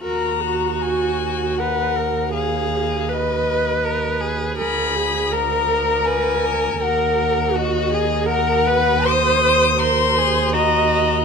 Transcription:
0.01 D#2 F#4 A#4
0.05 A#5
0.41 F#4
0.81 G#5
1.58 A#4 B4 F#5
1.95 A#4
2.33 G#4 F5
3.09 B4 D#5
3.84 A#4
4.21 G#4
4.58 D2 G#4 A#4 B5
4.95 G#4
5.31 A#4 A#5
6.05 B4 G#5
6.45 A#4
6.79 D#2 A#4 F#5
7.54 F#4 D#5
7.90 G#4
7.94 G#4
8.26 A#4 F#5
8.67 B4
9.05 C5 D#6
9.44 C5
9.78 A#4 C5 C6
10.19 G#4
10.54 F#4 D#5 A#5

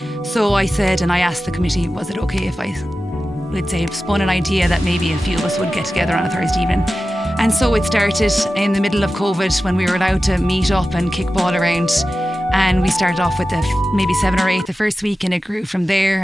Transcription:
Already playing: D3 E3 A3 B3 D4 F#4 B4 F#5 D6
0.49 B2, kick
0.71 D3, kick
0.87 D2, finger snap
1.46 F#1 E3 A3 B3 D4 E4
1.61 G1 G3 A3 B3 D4 F4 A4 B5, kick, swell
1.70 F#4
2.22 B1, kick
2.38 finger snap
2.73 D2 G3 A3 B3 D4 F#4
2.96 G2
3.11 D2 E3 A3 C#4 D4 F#4 A4 D6
3.34 D3
3.50 D2
3.72 D2
3.88 finger snap
4.09 E2 A4 C#5
4.25 D2 F#4 A4
4.47 D#2 D4 F#4
4.61 E2 G3 A3 B3 D4 F#4 F#5 A5 D6, kick, closed hi-hat, crash, downlifter
4.84 closed hi-hat
5.00 closed hi-hat
5.20 G3 A3 B3 D4 F4, kick, closed hi-hat
5.29 F#4
5.37 D5, snare, closed hi-hat
5.59 E5, closed hi-hat
5.68 D5
5.75 C#5, muted fingered electric bass stroke, closed hi-hat
5.87 D5
5.96 D2 G3 A3 B3 D4 G4 F#5, closed hi-hat
6.12 closed hi-hat
6.34 closed hi-hat
6.49 muted fingered electric bass stroke, kick
6.71 E2, kick
6.87 E5, snare, closed hi-hat
7.08 closed hi-hat
7.25 D#2, closed hi-hat
7.37 closed hi-hat
7.50 closed hi-hat
7.61 E2 G3 A3 B3 D4 F#4 D5, kick, closed hi-hat
7.84 closed hi-hat
8.00 closed hi-hat
8.21 G3 A3 B3 D4 E4, kick, closed hi-hat
8.29 F#4
8.37 snare, closed hi-hat
8.59 closed hi-hat
8.75 muted fingered electric bass stroke, closed hi-hat
8.95 D2 G3 A3 B3 D4 E4, closed hi-hat
9.12 closed hi-hat
9.34 closed hi-hat
9.49 muted fingered electric bass stroke, kick
9.72 F#2
9.87 snare, closed hi-hat
10.08 D2, kick, closed hi-hat
10.25 C#2, kick, closed hi-hat
10.37 closed hi-hat
10.50 closed hi-hat
10.61 D2 E3 A3 B3 D4 F#4 B4, kick, closed hi-hat
10.84 closed hi-hat
11.00 closed hi-hat
11.21 E3 A3 B3 D4 F#4, kick, closed hi-hat
11.37 D5, snare, closed hi-hat
11.59 closed hi-hat
11.75 muted fingered electric bass stroke, closed hi-hat
11.96 C#2 E3 A3 B3 D4 F#4 F#5, closed hi-hat
12.12 closed hi-hat
12.34 closed hi-hat
12.49 muted fingered electric bass stroke, kick
12.71 D2, kick
12.82 G#5
12.87 A5, snare, closed hi-hat
13.08 closed hi-hat
13.25 F#1, closed hi-hat
13.37 closed hi-hat
13.50 closed hi-hat
13.57 A#5
13.61 G1 G3 A3 B3 D4 F#4 A4 B5, kick, closed hi-hat
13.84 closed hi-hat
14.00 closed hi-hat
14.21 G3 A3 B3 D4 E4, kick, cross-stick, closed hi-hat
14.38 snare, closed hi-hat
14.59 cross-stick, closed hi-hat

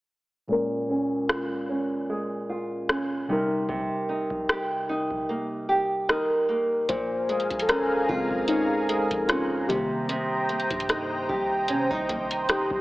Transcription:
0.47 A#2 G#3 C#4
0.52 A#4
0.89 C#4
1.29 F4, cross-stick
1.69 C#4
2.09 G#3
2.49 F4
2.89 C#4, cross-stick
3.28 C3 G3 D#4
3.32 A#4
3.69 C3, kick
4.09 D#4
4.30 kick
4.49 G4, cross-stick
4.89 D#4
5.11 kick
5.29 A#3
5.69 G4
6.09 D#4 A#4, cross-stick
6.49 A#3
6.89 A#1 A#2 G#4 C5 F5 G#5 A#5, kick, closed hi-hat
7.29 G#3, closed hi-hat
7.40 closed hi-hat
7.50 A#1, kick, closed hi-hat
7.59 A4, closed hi-hat
7.68 C#4 A#4, cross-stick, closed hi-hat
8.09 C#2 C#3 G#3 C4 F4, kick
8.31 kick
8.48 C#4 D#4, closed hi-hat
8.89 G#3, closed hi-hat
9.11 A#1, kick, closed hi-hat
9.28 C#4 F4, cross-stick, closed hi-hat
9.68 C3 D#3 G3 A#3 G4 C5 G5 A#5 D#6, kick, closed hi-hat
10.09 C3, closed hi-hat
10.49 A#3, closed hi-hat
10.60 closed hi-hat
10.70 G2, kick, closed hi-hat
10.80 closed hi-hat
10.89 D#4, cross-stick, closed hi-hat
11.29 C2 G4, kick
11.68 C3 C#4, closed hi-hat
11.91 C2 D#4, kick
12.09 A#3, kick, closed hi-hat
12.31 closed hi-hat
12.49 D#4 G4, cross-stick, closed hi-hat
12.71 C2, kick

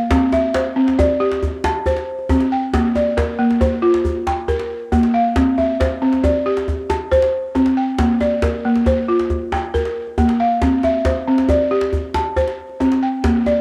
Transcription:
Already playing: A#3 F5
0.11 C4, djembe slap, djembe bass
0.32 E5, djembe tone
0.54 C5, djembe slap
0.66 djembe slap
0.76 C4
0.88 djembe slap
0.99 D5, djembe slap, djembe tone, djembe bass
1.20 G4
1.32 djembe slap
1.43 djembe slap, djembe bass
1.64 A5, djembe slap, djembe tone
1.75 djembe slap
1.86 C5, djembe bass
1.96 djembe slap
2.19 djembe slap
2.29 C4, djembe tone, djembe bass
2.40 djembe slap
2.52 G5
2.73 A#3, djembe slap, djembe bass
2.85 djembe slap
2.95 D5, djembe tone
3.07 djembe slap
3.17 A#4, djembe slap, djembe bass
3.39 A#3
3.51 djembe slap
3.61 C5, djembe slap, djembe tone, djembe bass
3.72 djembe slap
3.82 F4
3.94 djembe slap
4.05 djembe bass
4.16 djembe slap
4.27 G5, djembe slap, djembe tone
4.37 djembe slap
4.48 A#4, djembe bass
4.60 djembe slap
4.92 A#3, djembe tone, djembe bass
5.03 djembe slap
5.14 F5
5.36 C4, djembe slap, djembe bass
5.58 E5, djembe tone
5.80 C5, djembe slap, djembe bass
5.91 djembe slap
6.02 C4
6.13 djembe slap
6.24 D5, djembe slap, djembe tone, djembe bass
6.46 G4
6.57 djembe slap
6.68 djembe slap, djembe bass
6.90 A5, djembe slap, djembe tone
7.01 djembe slap
7.12 C5, djembe bass
7.22 djembe slap
7.55 C4, djembe slap, djembe tone
7.66 djembe slap
7.77 G5
7.98 A#3, djembe slap, djembe bass
8.21 D5, djembe tone
8.42 A#4, djembe slap, djembe bass
8.53 djembe slap
8.65 A#3
8.76 djembe slap
8.86 C5, djembe slap, djembe tone, djembe bass
9.08 F4
9.19 djembe slap
9.30 djembe slap, djembe bass
9.52 G5, djembe slap, djembe tone
9.64 djembe slap
9.74 A#4, djembe bass
9.85 djembe slap
10.07 djembe slap
10.18 A#3, djembe slap, djembe tone, djembe bass
10.29 djembe slap
10.40 F5
10.62 C4, djembe slap, djembe bass
10.83 E5, djembe tone
11.05 C5, djembe slap, djembe bass
11.17 djembe slap
11.27 C4
11.38 djembe slap
11.49 D5, djembe slap, djembe tone, djembe bass
11.71 G4
11.81 djembe slap
11.93 djembe slap, djembe bass
12.14 A5, djembe slap, djembe tone
12.26 djembe slap
12.36 C5, djembe bass
12.47 djembe slap
12.69 djembe slap
12.80 C4, djembe slap, djembe tone
12.92 djembe slap
13.03 G5
13.24 A#3, djembe slap, djembe bass
13.46 D5, djembe slap, djembe tone
13.57 djembe slap

